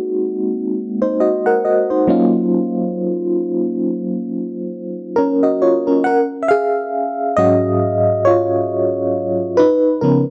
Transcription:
0, 0, Header, 1, 2, 480
1, 0, Start_track
1, 0, Tempo, 882353
1, 1372, Time_signature, 4, 2, 24, 8
1, 5603, End_track
2, 0, Start_track
2, 0, Title_t, "FM electric piano"
2, 0, Program_c, 0, 5
2, 0, Control_c, 0, 64, 127
2, 0, Note_on_c, 0, 56, 87
2, 0, Note_on_c, 0, 58, 75
2, 0, Note_on_c, 0, 60, 75
2, 0, Note_on_c, 0, 63, 79
2, 0, Note_on_c, 0, 66, 95
2, 140, Note_off_c, 0, 56, 0
2, 142, Note_off_c, 0, 58, 0
2, 144, Note_off_c, 0, 60, 0
2, 146, Note_off_c, 0, 63, 0
2, 148, Note_off_c, 0, 66, 0
2, 554, Note_on_c, 0, 72, 62
2, 557, Note_on_c, 0, 63, 52
2, 648, Note_off_c, 0, 72, 0
2, 650, Note_off_c, 0, 63, 0
2, 655, Note_on_c, 0, 75, 66
2, 658, Note_on_c, 0, 66, 56
2, 786, Note_off_c, 0, 75, 0
2, 787, Note_off_c, 0, 66, 0
2, 794, Note_on_c, 0, 78, 76
2, 798, Note_on_c, 0, 70, 62
2, 888, Note_off_c, 0, 78, 0
2, 891, Note_off_c, 0, 70, 0
2, 896, Note_on_c, 0, 75, 64
2, 900, Note_on_c, 0, 66, 53
2, 1026, Note_off_c, 0, 75, 0
2, 1028, Note_off_c, 0, 66, 0
2, 1035, Note_on_c, 0, 72, 60
2, 1037, Note_on_c, 0, 63, 53
2, 1128, Note_on_c, 0, 54, 81
2, 1132, Note_on_c, 0, 58, 79
2, 1133, Note_off_c, 0, 63, 0
2, 1136, Note_on_c, 0, 61, 78
2, 1139, Control_c, 0, 64, 0
2, 1139, Note_on_c, 0, 63, 75
2, 1143, Note_on_c, 0, 65, 90
2, 1218, Control_c, 0, 64, 127
2, 1261, Note_off_c, 0, 72, 0
2, 1906, Note_off_c, 0, 54, 0
2, 1908, Note_off_c, 0, 58, 0
2, 1910, Note_off_c, 0, 61, 0
2, 1911, Note_off_c, 0, 63, 0
2, 1913, Note_off_c, 0, 65, 0
2, 2807, Note_on_c, 0, 70, 88
2, 2820, Note_on_c, 0, 61, 69
2, 2954, Note_on_c, 0, 75, 61
2, 2957, Note_on_c, 0, 66, 53
2, 3048, Note_off_c, 0, 75, 0
2, 3050, Note_off_c, 0, 66, 0
2, 3056, Note_on_c, 0, 73, 68
2, 3060, Note_on_c, 0, 65, 57
2, 3186, Note_off_c, 0, 73, 0
2, 3188, Note_off_c, 0, 65, 0
2, 3188, Note_off_c, 0, 70, 0
2, 3191, Note_off_c, 0, 61, 0
2, 3194, Note_on_c, 0, 70, 62
2, 3198, Note_on_c, 0, 61, 51
2, 3286, Note_on_c, 0, 78, 115
2, 3293, Note_off_c, 0, 70, 0
2, 3299, Control_c, 0, 64, 0
2, 3299, Note_on_c, 0, 70, 85
2, 3363, Note_off_c, 0, 78, 0
2, 3375, Note_off_c, 0, 70, 0
2, 3407, Control_c, 0, 64, 127
2, 3422, Note_off_c, 0, 61, 0
2, 3496, Note_on_c, 0, 76, 80
2, 3527, Note_on_c, 0, 77, 99
2, 3530, Note_off_c, 0, 76, 0
2, 3539, Note_on_c, 0, 68, 78
2, 3988, Note_off_c, 0, 77, 0
2, 3994, Note_off_c, 0, 68, 0
2, 4007, Note_on_c, 0, 75, 106
2, 4012, Note_on_c, 0, 44, 58
2, 4015, Note_on_c, 0, 54, 54
2, 4018, Note_on_c, 0, 61, 64
2, 4020, Note_on_c, 0, 66, 86
2, 4346, Note_off_c, 0, 44, 0
2, 4348, Note_off_c, 0, 54, 0
2, 4349, Note_off_c, 0, 61, 0
2, 4474, Note_off_c, 0, 66, 0
2, 4487, Note_on_c, 0, 73, 102
2, 4500, Note_on_c, 0, 65, 82
2, 4504, Note_off_c, 0, 75, 0
2, 5194, Note_off_c, 0, 65, 0
2, 5207, Note_on_c, 0, 71, 102
2, 5218, Control_c, 0, 64, 0
2, 5219, Note_on_c, 0, 63, 84
2, 5231, Note_off_c, 0, 73, 0
2, 5312, Control_c, 0, 64, 127
2, 5439, Note_off_c, 0, 63, 0
2, 5447, Note_on_c, 0, 70, 87
2, 5452, Note_on_c, 0, 49, 55
2, 5455, Note_on_c, 0, 53, 47
2, 5457, Note_off_c, 0, 71, 0
2, 5458, Note_on_c, 0, 59, 61
2, 5460, Note_on_c, 0, 61, 66
2, 5523, Note_off_c, 0, 70, 0
2, 5536, Note_off_c, 0, 61, 0
2, 5603, Note_off_c, 0, 49, 0
2, 5603, Note_off_c, 0, 53, 0
2, 5603, Note_off_c, 0, 59, 0
2, 5603, End_track
0, 0, End_of_file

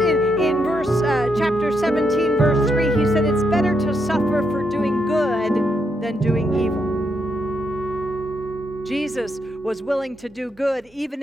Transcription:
0, 0, Header, 1, 3, 480
1, 0, Start_track
1, 0, Key_signature, 3, "minor"
1, 0, Tempo, 961538
1, 678, Tempo, 1041667
1, 1157, Time_signature, 6, 3, 24, 8
1, 1158, Tempo, 1145038
1, 1638, Tempo, 1244813
1, 2118, Tempo, 1425178
1, 4237, End_track
2, 0, Start_track
2, 0, Title_t, "Clarinet"
2, 0, Program_c, 0, 71
2, 0, Note_on_c, 0, 69, 72
2, 187, Note_on_c, 0, 66, 62
2, 195, Note_off_c, 0, 69, 0
2, 431, Note_on_c, 0, 68, 64
2, 438, Note_off_c, 0, 66, 0
2, 911, Note_on_c, 0, 69, 64
2, 918, Note_off_c, 0, 68, 0
2, 1157, Note_on_c, 0, 68, 64
2, 1163, Note_off_c, 0, 69, 0
2, 1271, Note_on_c, 0, 71, 60
2, 1278, Note_off_c, 0, 68, 0
2, 1390, Note_on_c, 0, 69, 58
2, 1397, Note_off_c, 0, 71, 0
2, 1513, Note_off_c, 0, 69, 0
2, 1524, Note_on_c, 0, 68, 55
2, 1646, Note_on_c, 0, 66, 55
2, 1652, Note_off_c, 0, 68, 0
2, 1874, Note_on_c, 0, 65, 54
2, 1880, Note_off_c, 0, 66, 0
2, 2534, Note_off_c, 0, 65, 0
2, 2591, Note_on_c, 0, 66, 48
2, 3929, Note_off_c, 0, 66, 0
2, 4237, End_track
3, 0, Start_track
3, 0, Title_t, "Grand piano"
3, 0, Program_c, 1, 0
3, 0, Control_c, 1, 64, 127
3, 0, Note_on_c, 1, 33, 46
3, 0, Note_on_c, 1, 54, 35
3, 195, Note_on_c, 1, 61, 32
3, 196, Note_on_c, 1, 66, 36
3, 334, Note_off_c, 1, 54, 0
3, 412, Note_off_c, 1, 33, 0
3, 414, Note_off_c, 1, 61, 0
3, 414, Note_off_c, 1, 66, 0
3, 435, Note_on_c, 1, 35, 43
3, 443, Control_c, 1, 64, 0
3, 525, Control_c, 1, 64, 127
3, 679, Note_on_c, 1, 56, 34
3, 910, Note_on_c, 1, 59, 35
3, 911, Note_on_c, 1, 62, 38
3, 1057, Note_off_c, 1, 56, 0
3, 1138, Note_off_c, 1, 59, 0
3, 1139, Note_off_c, 1, 35, 0
3, 1139, Note_off_c, 1, 62, 0
3, 1154, Note_on_c, 1, 37, 45
3, 1167, Control_c, 1, 64, 0
3, 1238, Control_c, 1, 64, 127
3, 1387, Note_on_c, 1, 44, 35
3, 1634, Note_on_c, 1, 56, 28
3, 1634, Note_on_c, 1, 59, 28
3, 1638, Note_on_c, 1, 62, 32
3, 1773, Note_off_c, 1, 44, 0
3, 1853, Note_off_c, 1, 56, 0
3, 1853, Note_off_c, 1, 59, 0
3, 1855, Note_off_c, 1, 62, 0
3, 1863, Note_on_c, 1, 56, 31
3, 1864, Note_on_c, 1, 59, 32
3, 1866, Note_on_c, 1, 62, 32
3, 2099, Note_off_c, 1, 56, 0
3, 2100, Note_off_c, 1, 59, 0
3, 2101, Note_off_c, 1, 62, 0
3, 2115, Note_on_c, 1, 56, 29
3, 2349, Note_off_c, 1, 56, 0
3, 2354, Note_on_c, 1, 56, 29
3, 2356, Note_on_c, 1, 59, 29
3, 2358, Note_on_c, 1, 62, 30
3, 2584, Note_off_c, 1, 37, 0
3, 2584, Note_off_c, 1, 56, 0
3, 2585, Note_off_c, 1, 59, 0
3, 2586, Note_off_c, 1, 62, 0
3, 2594, Note_on_c, 1, 30, 33
3, 2608, Control_c, 1, 64, 0
3, 2619, Note_on_c, 1, 37, 30
3, 2640, Note_on_c, 1, 54, 28
3, 2663, Note_on_c, 1, 57, 27
3, 2686, Note_on_c, 1, 61, 27
3, 2694, Control_c, 1, 64, 127
3, 2709, Note_on_c, 1, 66, 28
3, 3933, Note_off_c, 1, 30, 0
3, 3957, Note_off_c, 1, 37, 0
3, 3978, Note_off_c, 1, 54, 0
3, 4001, Note_off_c, 1, 57, 0
3, 4024, Note_off_c, 1, 61, 0
3, 4047, Note_off_c, 1, 66, 0
3, 4237, End_track
0, 0, End_of_file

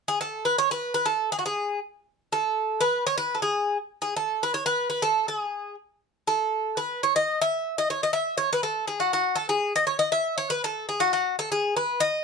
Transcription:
0, 0, Header, 1, 2, 480
1, 0, Start_track
1, 0, Tempo, 495868
1, 67, Time_signature, 2, 2, 24, 8
1, 11841, End_track
2, 0, Start_track
2, 0, Title_t, "Bouzouki"
2, 0, Program_c, 0, 25
2, 79, Note_on_c, 0, 68, 77
2, 185, Note_off_c, 0, 68, 0
2, 201, Note_on_c, 0, 69, 75
2, 418, Note_off_c, 0, 69, 0
2, 437, Note_on_c, 0, 71, 76
2, 556, Note_off_c, 0, 71, 0
2, 565, Note_on_c, 0, 73, 83
2, 680, Note_off_c, 0, 73, 0
2, 689, Note_on_c, 0, 71, 80
2, 901, Note_off_c, 0, 71, 0
2, 913, Note_on_c, 0, 71, 76
2, 1022, Note_off_c, 0, 71, 0
2, 1022, Note_on_c, 0, 69, 75
2, 1273, Note_off_c, 0, 69, 0
2, 1278, Note_on_c, 0, 68, 67
2, 1337, Note_off_c, 0, 68, 0
2, 1342, Note_on_c, 0, 66, 54
2, 1406, Note_off_c, 0, 66, 0
2, 1410, Note_on_c, 0, 68, 70
2, 1729, Note_off_c, 0, 68, 0
2, 2251, Note_on_c, 0, 69, 66
2, 2716, Note_on_c, 0, 71, 81
2, 2735, Note_off_c, 0, 69, 0
2, 2937, Note_off_c, 0, 71, 0
2, 2968, Note_on_c, 0, 73, 89
2, 3070, Note_off_c, 0, 73, 0
2, 3074, Note_on_c, 0, 71, 83
2, 3238, Note_on_c, 0, 69, 45
2, 3250, Note_off_c, 0, 71, 0
2, 3308, Note_off_c, 0, 69, 0
2, 3312, Note_on_c, 0, 68, 64
2, 3647, Note_off_c, 0, 68, 0
2, 3889, Note_on_c, 0, 68, 69
2, 4012, Note_off_c, 0, 68, 0
2, 4031, Note_on_c, 0, 69, 74
2, 4280, Note_off_c, 0, 69, 0
2, 4289, Note_on_c, 0, 71, 77
2, 4391, Note_off_c, 0, 71, 0
2, 4395, Note_on_c, 0, 73, 79
2, 4506, Note_off_c, 0, 73, 0
2, 4510, Note_on_c, 0, 71, 90
2, 4728, Note_off_c, 0, 71, 0
2, 4740, Note_on_c, 0, 71, 72
2, 4858, Note_off_c, 0, 71, 0
2, 4863, Note_on_c, 0, 69, 84
2, 5091, Note_off_c, 0, 69, 0
2, 5113, Note_on_c, 0, 68, 60
2, 5560, Note_off_c, 0, 68, 0
2, 6074, Note_on_c, 0, 69, 69
2, 6553, Note_on_c, 0, 71, 71
2, 6568, Note_off_c, 0, 69, 0
2, 6801, Note_off_c, 0, 71, 0
2, 6807, Note_on_c, 0, 73, 76
2, 6912, Note_off_c, 0, 73, 0
2, 6929, Note_on_c, 0, 75, 84
2, 7168, Note_off_c, 0, 75, 0
2, 7178, Note_on_c, 0, 76, 88
2, 7501, Note_off_c, 0, 76, 0
2, 7533, Note_on_c, 0, 75, 76
2, 7635, Note_off_c, 0, 75, 0
2, 7649, Note_on_c, 0, 73, 63
2, 7764, Note_off_c, 0, 73, 0
2, 7774, Note_on_c, 0, 75, 82
2, 7866, Note_off_c, 0, 75, 0
2, 7870, Note_on_c, 0, 76, 81
2, 8094, Note_off_c, 0, 76, 0
2, 8107, Note_on_c, 0, 73, 78
2, 8221, Note_off_c, 0, 73, 0
2, 8253, Note_on_c, 0, 71, 82
2, 8351, Note_off_c, 0, 71, 0
2, 8355, Note_on_c, 0, 69, 72
2, 8587, Note_off_c, 0, 69, 0
2, 8591, Note_on_c, 0, 68, 69
2, 8703, Note_off_c, 0, 68, 0
2, 8711, Note_on_c, 0, 66, 75
2, 8823, Note_off_c, 0, 66, 0
2, 8840, Note_on_c, 0, 66, 81
2, 9056, Note_on_c, 0, 69, 78
2, 9059, Note_off_c, 0, 66, 0
2, 9174, Note_off_c, 0, 69, 0
2, 9187, Note_on_c, 0, 68, 76
2, 9411, Note_off_c, 0, 68, 0
2, 9444, Note_on_c, 0, 75, 88
2, 9548, Note_off_c, 0, 75, 0
2, 9552, Note_on_c, 0, 73, 76
2, 9666, Note_off_c, 0, 73, 0
2, 9670, Note_on_c, 0, 75, 89
2, 9781, Note_off_c, 0, 75, 0
2, 9796, Note_on_c, 0, 76, 91
2, 10016, Note_off_c, 0, 76, 0
2, 10044, Note_on_c, 0, 73, 87
2, 10160, Note_off_c, 0, 73, 0
2, 10164, Note_on_c, 0, 71, 91
2, 10269, Note_off_c, 0, 71, 0
2, 10300, Note_on_c, 0, 69, 80
2, 10508, Note_off_c, 0, 69, 0
2, 10538, Note_on_c, 0, 68, 70
2, 10646, Note_off_c, 0, 68, 0
2, 10649, Note_on_c, 0, 66, 86
2, 10762, Note_off_c, 0, 66, 0
2, 10773, Note_on_c, 0, 66, 82
2, 10984, Note_off_c, 0, 66, 0
2, 11024, Note_on_c, 0, 69, 81
2, 11129, Note_off_c, 0, 69, 0
2, 11148, Note_on_c, 0, 68, 70
2, 11374, Note_off_c, 0, 68, 0
2, 11389, Note_on_c, 0, 71, 79
2, 11614, Note_off_c, 0, 71, 0
2, 11619, Note_on_c, 0, 75, 96
2, 11841, Note_off_c, 0, 75, 0
2, 11841, End_track
0, 0, End_of_file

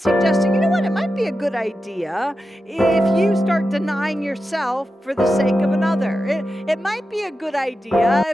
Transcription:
0, 0, Header, 1, 2, 480
1, 0, Start_track
1, 0, Key_signature, -2, "minor"
1, 0, Tempo, 500000
1, 7904, End_track
2, 0, Start_track
2, 0, Title_t, "Grand piano"
2, 0, Program_c, 0, 0
2, 48, Note_on_c, 0, 55, 61
2, 52, Note_on_c, 0, 60, 57
2, 55, Note_on_c, 0, 65, 53
2, 60, Note_on_c, 0, 70, 57
2, 66, Note_on_c, 0, 74, 67
2, 2642, Note_off_c, 0, 55, 0
2, 2644, Note_off_c, 0, 60, 0
2, 2645, Note_off_c, 0, 65, 0
2, 2648, Note_off_c, 0, 70, 0
2, 2651, Note_off_c, 0, 74, 0
2, 2673, Note_on_c, 0, 55, 59
2, 2678, Note_on_c, 0, 60, 57
2, 2680, Note_on_c, 0, 65, 56
2, 2690, Note_on_c, 0, 70, 55
2, 2691, Note_on_c, 0, 76, 67
2, 4941, Note_off_c, 0, 55, 0
2, 4944, Note_off_c, 0, 60, 0
2, 4945, Note_off_c, 0, 65, 0
2, 4949, Note_off_c, 0, 70, 0
2, 4950, Note_off_c, 0, 76, 0
2, 4967, Note_on_c, 0, 55, 60
2, 4974, Note_on_c, 0, 60, 58
2, 4978, Note_on_c, 0, 65, 51
2, 4985, Note_on_c, 0, 70, 55
2, 4987, Note_on_c, 0, 75, 66
2, 7569, Note_off_c, 0, 55, 0
2, 7572, Note_off_c, 0, 60, 0
2, 7574, Note_off_c, 0, 65, 0
2, 7578, Note_off_c, 0, 70, 0
2, 7579, Note_off_c, 0, 75, 0
2, 7595, Note_on_c, 0, 55, 60
2, 7603, Note_on_c, 0, 60, 53
2, 7610, Note_on_c, 0, 65, 52
2, 7615, Note_on_c, 0, 70, 51
2, 7618, Note_on_c, 0, 77, 65
2, 7904, Note_off_c, 0, 55, 0
2, 7904, Note_off_c, 0, 60, 0
2, 7904, Note_off_c, 0, 65, 0
2, 7904, Note_off_c, 0, 70, 0
2, 7904, Note_off_c, 0, 77, 0
2, 7904, End_track
0, 0, End_of_file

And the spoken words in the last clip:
suggesting, you know what, it might be a good idea if you start denying yourself for the sake of another. It, it might be a good idea